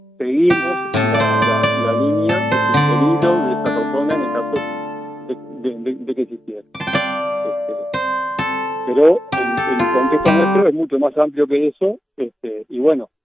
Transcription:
0.50 G4
0.94 A2 A4
1.14 D5
1.20 C5
1.42 D5
1.63 D5
2.29 A4
2.52 C5
2.74 D3 D5
3.22 A3
3.66 D4
4.10 F4
4.56 A4
6.75 D6
6.80 A5 C6
6.87 G5
6.93 D5 F5
7.94 C5
8.39 A4
9.32 G4
9.57 A4
9.79 F4
10.26 G3 G4

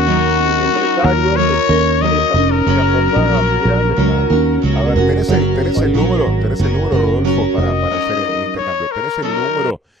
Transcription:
Already playing: D#2 F#4
0.06 D#3 F#3 C#4 D#4 A#4
0.71 F#3 C#4 D#4 A#4
1.04 D#2 A#4
1.36 F#3 C#4 D#4 A#4 C#5
1.69 D#2 C#4 D#4 A#4
2.01 F#3 C#4 D#4 A#4 D#5
2.34 F1 C#4 D#4 A#4
2.51 A#4
2.66 F#1 F#3 C#4 F#4 A#4
3.16 A#1
3.32 F#3 C#4 F#4 A#4
3.65 A#1
3.96 C#2 F#3 C#4 F#4 A#4
4.30 D#2 C#4 F#4 A#4
4.62 C#2 F#3 C#4 F#4 A#4
4.95 F1 C#4 F#4 A#4
5.29 F#1 F#3 C#4 F#4 A#4
5.61 C#4 F#4 A#4
5.77 G#1
5.94 A#1 F#3 C#4 F#4 A#4
6.26 G#1
6.59 F#1 F#3 C#4 F#4 A#4
6.92 F#1 C#4 F#4 A#4
7.24 F#3 C#4 F#4 A#4
7.57 F1 C#4 F#4 A#4 D#5
7.90 F#3 C#4 D#4 A#4
8.55 F#3 C#4 C#5
8.91 A#4
9.22 F#3 C#4 D#4 A#4

